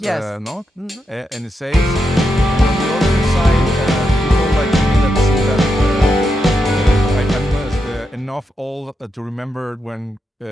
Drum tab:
HH |x---x---x---x---|o-o-o-o-o-o-o-o-|o-o-o-o-o-o-o-o-|o-o-o-o-o-o-o-o-|
SD |----------------|----o-------o--o|----o-------o---|----o-------o--o|
T2 |----------------|----------------|----------------|----------------|
FT |----------------|----------------|----------------|----------------|
BD |----------------|o-----o-o-------|o-----o-o-o---o-|------o-o-------|

HH |o-o-o-o-o-o-----|
SD |----o-------o---|
T2 |--------------o-|
FT |---------------o|
BD |o-----o-o-o-----|